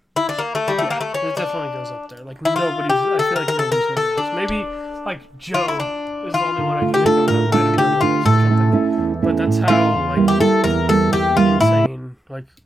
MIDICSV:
0, 0, Header, 1, 3, 480
1, 0, Start_track
1, 0, Key_signature, -1, "minor"
1, 0, Tempo, 500000
1, 11386, End_track
2, 0, Start_track
2, 0, Title_t, "Bouzouki"
2, 0, Program_c, 0, 25
2, 157, Note_on_c, 0, 64, 79
2, 273, Note_off_c, 0, 64, 0
2, 277, Note_on_c, 0, 62, 71
2, 370, Note_on_c, 0, 58, 69
2, 387, Note_off_c, 0, 62, 0
2, 523, Note_off_c, 0, 58, 0
2, 527, Note_on_c, 0, 57, 71
2, 650, Note_on_c, 0, 55, 67
2, 672, Note_off_c, 0, 57, 0
2, 754, Note_on_c, 0, 57, 65
2, 781, Note_off_c, 0, 55, 0
2, 865, Note_off_c, 0, 57, 0
2, 869, Note_on_c, 0, 58, 71
2, 961, Note_off_c, 0, 58, 0
2, 965, Note_on_c, 0, 57, 62
2, 1094, Note_off_c, 0, 57, 0
2, 1098, Note_on_c, 0, 61, 67
2, 1310, Note_off_c, 0, 61, 0
2, 1314, Note_on_c, 0, 62, 70
2, 1963, Note_off_c, 0, 62, 0
2, 2354, Note_on_c, 0, 64, 71
2, 2449, Note_off_c, 0, 64, 0
2, 2456, Note_on_c, 0, 65, 71
2, 2776, Note_off_c, 0, 65, 0
2, 2779, Note_on_c, 0, 67, 71
2, 3059, Note_off_c, 0, 67, 0
2, 3063, Note_on_c, 0, 69, 80
2, 3220, Note_off_c, 0, 69, 0
2, 3223, Note_on_c, 0, 70, 75
2, 3330, Note_off_c, 0, 70, 0
2, 3342, Note_on_c, 0, 70, 86
2, 3441, Note_off_c, 0, 70, 0
2, 3445, Note_on_c, 0, 69, 76
2, 3564, Note_off_c, 0, 69, 0
2, 3568, Note_on_c, 0, 70, 74
2, 3804, Note_off_c, 0, 70, 0
2, 3807, Note_on_c, 0, 69, 70
2, 4009, Note_on_c, 0, 62, 59
2, 4018, Note_off_c, 0, 69, 0
2, 4883, Note_off_c, 0, 62, 0
2, 5321, Note_on_c, 0, 65, 78
2, 5450, Note_off_c, 0, 65, 0
2, 5456, Note_on_c, 0, 64, 74
2, 5561, Note_off_c, 0, 64, 0
2, 5565, Note_on_c, 0, 62, 63
2, 6083, Note_off_c, 0, 62, 0
2, 6086, Note_on_c, 0, 65, 67
2, 6620, Note_off_c, 0, 65, 0
2, 6661, Note_on_c, 0, 67, 69
2, 6773, Note_off_c, 0, 67, 0
2, 6776, Note_on_c, 0, 69, 72
2, 6982, Note_off_c, 0, 69, 0
2, 6986, Note_on_c, 0, 70, 75
2, 7218, Note_off_c, 0, 70, 0
2, 7222, Note_on_c, 0, 69, 72
2, 7440, Note_off_c, 0, 69, 0
2, 7470, Note_on_c, 0, 67, 76
2, 7679, Note_off_c, 0, 67, 0
2, 7686, Note_on_c, 0, 65, 70
2, 7902, Note_off_c, 0, 65, 0
2, 7925, Note_on_c, 0, 69, 76
2, 9265, Note_off_c, 0, 69, 0
2, 9291, Note_on_c, 0, 65, 81
2, 9833, Note_off_c, 0, 65, 0
2, 9869, Note_on_c, 0, 67, 75
2, 9979, Note_off_c, 0, 67, 0
2, 9989, Note_on_c, 0, 69, 77
2, 10208, Note_off_c, 0, 69, 0
2, 10212, Note_on_c, 0, 70, 82
2, 10430, Note_off_c, 0, 70, 0
2, 10455, Note_on_c, 0, 69, 80
2, 10667, Note_off_c, 0, 69, 0
2, 10682, Note_on_c, 0, 67, 79
2, 10896, Note_off_c, 0, 67, 0
2, 10911, Note_on_c, 0, 65, 78
2, 11125, Note_off_c, 0, 65, 0
2, 11141, Note_on_c, 0, 64, 78
2, 11386, Note_off_c, 0, 64, 0
2, 11386, End_track
3, 0, Start_track
3, 0, Title_t, "Nylon-string guitar"
3, 0, Program_c, 1, 24
3, 6320, Note_on_c, 1, 50, 54
3, 6542, Note_on_c, 1, 57, 44
3, 6543, Note_on_c, 1, 62, 38
3, 6545, Note_on_c, 1, 65, 50
3, 6754, Note_off_c, 1, 57, 0
3, 6759, Note_off_c, 1, 62, 0
3, 6761, Note_off_c, 1, 50, 0
3, 6763, Note_off_c, 1, 65, 0
3, 6766, Note_on_c, 1, 57, 47
3, 6769, Note_on_c, 1, 62, 45
3, 6778, Note_on_c, 1, 65, 55
3, 7001, Note_on_c, 1, 45, 60
3, 7136, Note_off_c, 1, 57, 0
3, 7139, Note_off_c, 1, 62, 0
3, 7141, Note_off_c, 1, 65, 0
3, 7233, Note_on_c, 1, 57, 41
3, 7238, Note_on_c, 1, 62, 41
3, 7241, Note_on_c, 1, 65, 47
3, 7447, Note_off_c, 1, 45, 0
3, 7460, Note_on_c, 1, 50, 55
3, 7600, Note_off_c, 1, 57, 0
3, 7603, Note_off_c, 1, 62, 0
3, 7605, Note_off_c, 1, 65, 0
3, 7698, Note_on_c, 1, 57, 45
3, 7704, Note_on_c, 1, 62, 42
3, 7706, Note_on_c, 1, 65, 51
3, 7880, Note_off_c, 1, 57, 0
3, 7882, Note_off_c, 1, 62, 0
3, 7884, Note_off_c, 1, 65, 0
3, 7907, Note_off_c, 1, 50, 0
3, 7922, Note_on_c, 1, 45, 63
3, 8158, Note_on_c, 1, 57, 44
3, 8162, Note_on_c, 1, 61, 41
3, 8164, Note_on_c, 1, 64, 44
3, 8365, Note_off_c, 1, 57, 0
3, 8368, Note_off_c, 1, 45, 0
3, 8371, Note_off_c, 1, 61, 0
3, 8374, Note_off_c, 1, 64, 0
3, 8376, Note_on_c, 1, 57, 45
3, 8381, Note_on_c, 1, 61, 45
3, 8389, Note_on_c, 1, 64, 53
3, 8619, Note_on_c, 1, 40, 59
3, 8746, Note_off_c, 1, 57, 0
3, 8750, Note_off_c, 1, 61, 0
3, 8752, Note_off_c, 1, 64, 0
3, 8850, Note_on_c, 1, 57, 42
3, 8857, Note_on_c, 1, 61, 42
3, 8857, Note_on_c, 1, 64, 49
3, 9061, Note_off_c, 1, 40, 0
3, 9086, Note_on_c, 1, 45, 57
3, 9216, Note_off_c, 1, 57, 0
3, 9217, Note_off_c, 1, 61, 0
3, 9218, Note_off_c, 1, 64, 0
3, 9307, Note_on_c, 1, 57, 43
3, 9310, Note_on_c, 1, 61, 46
3, 9313, Note_on_c, 1, 64, 50
3, 9490, Note_off_c, 1, 57, 0
3, 9490, Note_off_c, 1, 61, 0
3, 9491, Note_off_c, 1, 64, 0
3, 9525, Note_off_c, 1, 45, 0
3, 9542, Note_on_c, 1, 40, 62
3, 9755, Note_on_c, 1, 55, 43
3, 9760, Note_on_c, 1, 58, 40
3, 9763, Note_on_c, 1, 64, 51
3, 9969, Note_off_c, 1, 55, 0
3, 9976, Note_off_c, 1, 64, 0
3, 9978, Note_off_c, 1, 58, 0
3, 9980, Note_on_c, 1, 55, 46
3, 9983, Note_off_c, 1, 40, 0
3, 9988, Note_on_c, 1, 64, 53
3, 9989, Note_on_c, 1, 58, 46
3, 10213, Note_on_c, 1, 40, 58
3, 10353, Note_off_c, 1, 55, 0
3, 10357, Note_off_c, 1, 64, 0
3, 10358, Note_off_c, 1, 58, 0
3, 10452, Note_on_c, 1, 55, 44
3, 10455, Note_on_c, 1, 58, 41
3, 10461, Note_on_c, 1, 64, 46
3, 10663, Note_off_c, 1, 40, 0
3, 10680, Note_on_c, 1, 40, 58
3, 10820, Note_off_c, 1, 55, 0
3, 10820, Note_off_c, 1, 58, 0
3, 10825, Note_off_c, 1, 64, 0
3, 10909, Note_on_c, 1, 55, 43
3, 10912, Note_on_c, 1, 58, 43
3, 10917, Note_on_c, 1, 64, 53
3, 11094, Note_off_c, 1, 55, 0
3, 11095, Note_off_c, 1, 58, 0
3, 11099, Note_off_c, 1, 64, 0
3, 11127, Note_off_c, 1, 40, 0
3, 11142, Note_on_c, 1, 45, 60
3, 11386, Note_off_c, 1, 45, 0
3, 11386, End_track
0, 0, End_of_file